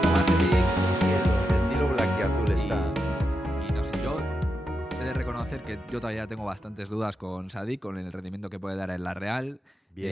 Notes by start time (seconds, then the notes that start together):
Already playing: E3 E4 G#4 B4
0.03 E2 G#3 E4 G#4 B4, snare, closed hi-hat
0.15 B3, snare
0.28 E2 E4 G#4 B4, snare, open hi-hat
0.40 G#4, snare
0.52 F#2 F#3 A#3 C#4 F#4 A#4, kick, downlifter
0.64 A#3
0.76 F#2 C#4 F#4 A#4
0.89 F#4
1.01 F#2 F#3 C#4 F#4 A#4, snare
1.13 A#3
1.25 F#2 C#4 F#4 A#4, kick
1.37 F#4
1.49 F#2 F#3 C#4 F#4 A#4, kick
1.62 A#3
1.74 C#2 C#4 F#4 A#4
1.98 F#2 F#3 C#4 F#4 A#4, snare
2.11 A#3
2.23 C#2 C#3 C#4 E4 G#4
2.35 E4
2.47 E3, kick
2.59 G#3
2.71 C#2 C#4 E4 G#4
2.84 E4
2.96 C#2 E3 C#4 E4 A#4, snare
3.08 G#3
3.20 C#2 C#4 E4 G#4, kick
3.32 E4
3.45 C#2 E3 C#4 E4 G#4
3.57 G#3
3.69 C#2 C#4 E4 G#4, kick
3.93 G#1 E3 C#4 E4 G#4, snare
4.06 G#3
4.18 D#2 D#3 D#4 F#4 A#4
4.30 F#4
4.42 F#3, kick
4.54 A#3
4.67 D#2 D#4 F#4 A#4
4.79 F#4
4.91 D#2 F#3 D#4 F#4 A#4, snare
5.03 A#3
5.15 D#2 D#4 F#4 A#4, kick
5.27 F#4
5.40 D#2 F#3 D#4 F#4 C#5, kick
5.52 A#3
5.64 D#2 D#4 F#4 A#4
5.88 A#1 F#3 D#4 F#4 A#4, snare
6.01 A#3
6.13 D#2 D#4 F#4 A#4
6.25 F#4
6.37 E2 E3 G#3 E4 G#4 B4, kick
6.49 B3
6.62 E2 E4 G#4 B4
6.74 G#4
6.86 E2 G#3 E4 G#4 B4, snare
6.98 B3
7.10 E2 E4 G#4 A#4 D#5, kick
7.23 G#4
7.35 E2 G#3 E4 G#4 A#4 E5, kick, clap
7.47 B3, clap
7.59 B1 E4 G#4 B4 F#5, clap
7.71 clap
7.84 E2 G#3 E4 G#4 B4 G#5, clap
7.96 B3, clap
8.08 D#2 E4 G#4 A#4 B5, clap
8.20 G#4, clap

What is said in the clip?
Kovacevic cielo, en el cielo blanqueazul y, está. y no sé, yo he de reconocer que yo todavía tengo bastantes dudas con Sadik, con el rendimiento que puede dar en la Real. Bien.